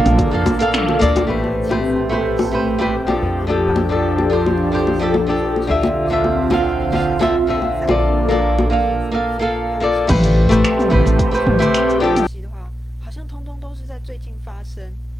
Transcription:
Already playing: A#3 D4 F4 A4 F5
0.05 A#1, closed hi-hat, mid tom, shaker
0.18 kick, closed hi-hat, high bongo, shaker
0.31 F2 A#3 F4 A4 F5
0.46 kick, closed hi-hat, high bongo, shaker
0.59 A#3 F4 A4 F5, closed hi-hat, shaker
0.74 finger snap, closed hi-hat, mid tom, shaker
0.89 high bongo
0.99 D2 A#3 F4 A4 D5, closed hi-hat, shaker
1.16 closed hi-hat, high bongo, shaker
1.27 A1 A3 C4 G4 B4 C5
1.44 high bongo
1.69 A3 G4 B4 C5, high bongo
2.09 A3 G4 B4 C5, high bongo
2.39 high bongo
2.51 A3 G4 B4 C5
2.78 A3 G4 B4 C5, high bongo
3.07 F3 D4 G4 A4, high bongo
3.22 F2 F3 D4 A4
3.47 F3 D4 G4 A4, high bongo
3.76 high bongo
3.89 F3 D4 G4 A4
4.18 high bongo
4.30 F3 D4 G4 C5
4.46 high bongo
4.72 F3 D4 G4 C5
4.87 high bongo
4.99 F3 D4 G4 A4
5.14 high bongo
5.27 F3 D4 G4 A4
5.56 high bongo
5.67 D2 D3 C4 F4 E5
5.83 high bongo
6.10 D3 C4 F4 E5
6.24 high bongo
6.50 D3 C4 F4 F5, high bongo
6.92 D3 C4 F4 F5, high bongo
7.19 D3 C4 F4 E5, high bongo
7.47 D3 C4 F4 E5
7.62 high bongo
7.87 A#1 A#3 D4 F4 A4 D5, high bongo
8.29 A#3 F4 A4 D5, high bongo
8.58 high bongo
8.70 A#3 F4 A4 F5
9.12 A#3 F4 A4 F5
9.40 A#3 F4 A4 F5
9.80 A#3 F4 A4 D5
10.07 A1 A3 C4 G4 B4 C5, kick, closed hi-hat, mid tom, crash, shaker
10.24 closed hi-hat, shaker
10.49 A1 A3 G4 B4 C5, closed hi-hat, shaker
10.65 finger snap, closed hi-hat, shaker
10.79 mid tom, shaker
10.90 A1 A3 G4 B4 C5, kick
11.06 A1, shaker
11.19 kick, closed hi-hat, shaker
11.31 A3 G4 B4 C5, shaker
11.47 A1, kick, mid tom
11.59 A3 G4 B4 C5, shaker
11.74 finger snap, closed hi-hat, shaker
11.90 shaker
12.00 F3 D4 G4 A4
12.16 closed hi-hat, mid tom, shaker

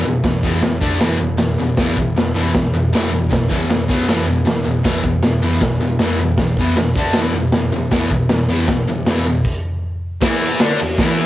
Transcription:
0.05 E2 B2, floor tom
0.23 E2 B2, kick, snare, floor tom, shaker
0.43 E2 B2 E3, kick, floor tom, shaker
0.52 shaker
0.61 E2 B2, snare, floor tom, shaker
0.80 D3 A3 D4, kick, floor tom, shaker
0.99 E2 B2 E3, snare, floor tom, shaker
1.18 E2 B2, floor tom, shaker
1.38 E2 B2, snare, floor tom, shaker
1.58 E2 B2, floor tom, shaker
1.77 E2 B2 E3, kick, snare, floor tom, shaker
1.97 E2 B2, kick, floor tom, shaker
2.07 shaker
2.16 E2 B2, snare, floor tom, shaker
2.34 E2 B2 E3, floor tom, shaker
2.54 E2 B2, kick, snare, floor tom, shaker
2.65 shaker
2.74 E2 B2, floor tom, shaker
2.85 shaker
2.93 E2 B2 E3, snare, floor tom, shaker
3.12 E2 B2, floor tom, shaker
3.23 shaker
3.31 E2 B2, kick, snare, floor tom, shaker
3.42 shaker
3.49 E2 B2 E3, kick, floor tom, shaker
3.61 shaker
3.70 E2 B2, snare, floor tom, shaker
3.88 B2 F#3 B3, kick, floor tom, shaker
4.08 E2 B2 E3, snare, floor tom, shaker
4.27 E2 B2, floor tom, shaker
4.38 shaker
4.45 E2 B2, snare, floor tom, shaker
4.64 E2 B2, floor tom, shaker
4.84 E2 B2 E3, kick, snare, floor tom, shaker
5.03 E2 B2, kick, floor tom, shaker
5.23 E2 B2, snare, floor tom, shaker
5.42 E2 B2 E3, floor tom, shaker
5.61 E2 B2, kick, snare, floor tom, shaker
5.80 E2 B2, floor tom, shaker
5.91 shaker
5.99 E2 B2 E3, snare, floor tom, shaker
6.19 E2 B2, floor tom, shaker
6.37 E2 B2, kick, snare, floor tom, shaker
6.57 E2 B2 E3, kick, floor tom, shaker
6.67 shaker
6.77 E2 B2, snare, floor tom, shaker
6.95 D3 A3 D4, kick, floor tom, shaker
7.13 E2, snare, floor tom, shaker
7.17 B2 E3
7.33 E2 B2, floor tom, shaker
7.46 shaker
7.52 E2 B2, snare, floor tom, shaker
7.72 E2 B2, floor tom, shaker
7.91 E2 B2 E3, kick, snare, floor tom, shaker
8.10 E2 B2, kick, floor tom, shaker
8.29 E2 B2, snare, floor tom, shaker
8.49 E2 B2 E3, floor tom, shaker
8.68 E2 B2, kick, snare, floor tom, shaker
8.88 E2 B2, floor tom, shaker
9.06 E2 B2 E3, snare, floor tom, shaker
9.16 shaker
9.25 E2 B2, floor tom, shaker
9.45 kick, crash
10.21 E2 E3, kick, snare, crash, shaker
10.41 ride, shaker
10.60 D3 D4, snare, ride, shaker
10.79 E2, ride, shaker
10.98 E2 E3, kick, snare, ride, shaker
11.17 ride, shaker

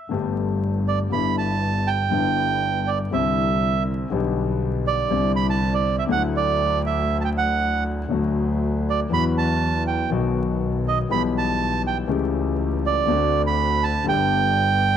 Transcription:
0.09 G1 G2 D3 A3 B3
0.13 G4
0.88 D5
1.10 G1 G2 D3 G3 B3 E4 B5
1.38 A5
1.87 G5
2.10 G1 G2 D3 G3 B3 E4
2.87 D5
3.11 C2 C3 D3 G3 C4 E4 E5
4.10 B1 B2 D3 G3 B3
4.14 G4
4.87 D5
5.08 C2 C3 D3 G3 C4
5.13 E4
5.36 B5
5.50 A5
5.74 D5
5.99 E5
6.08 D2 D3 F#3 A3 E4 F#5
6.37 D5
6.86 E5
7.21 G5 A5
7.38 F#5
8.09 D2 D3 F#3 A3
8.13 F#4
8.90 D5
9.09 E2 E3 F#3 B3 F#4
9.13 B5
9.38 A5
9.87 G5
10.09 B1 B2 D#3 F#3 B3
10.13 F#4
10.88 D#5
11.09 B1 B2 E3 G3 B3 G4 B5
11.38 A5
11.87 G5
12.07 C#2 C#3 E3 A3 C#4 G4
12.86 D5
13.05 D2 D3 A3 C4
13.10 F#4
13.47 B5
13.83 A5
14.04 G1 G2 D3 G3 B3
14.09 G4 G5

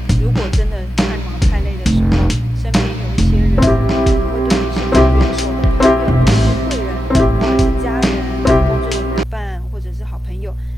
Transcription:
0.09 A#1, kick, closed hi-hat
0.36 snare
0.53 kick, closed hi-hat
0.98 snare, closed hi-hat
1.42 C#2, kick, closed hi-hat
1.86 F1, closed hi-hat
2.12 snare
2.30 A#1, closed hi-hat
2.74 snare, closed hi-hat
3.18 F1, closed hi-hat
3.58 C4
3.62 A1 E4, kick, closed hi-hat
3.67 G4
3.89 snare
4.06 kick, closed hi-hat
4.50 snare, closed hi-hat
4.76 snare
4.92 C2 C4 E4, snare, closed hi-hat
4.97 G4
5.21 snare
5.38 closed hi-hat
5.64 kick
5.80 C4 E4, closed hi-hat
5.85 G4
6.08 E1
6.27 A1, snare, open hi-hat
6.71 closed hi-hat
7.10 C4
7.15 A1 E4, kick, closed hi-hat
7.20 G4
7.41 snare
7.59 kick, closed hi-hat
8.03 snare, closed hi-hat
8.45 C2 C4 E4, kick, closed hi-hat
8.50 G4
8.91 closed hi-hat
9.18 snare

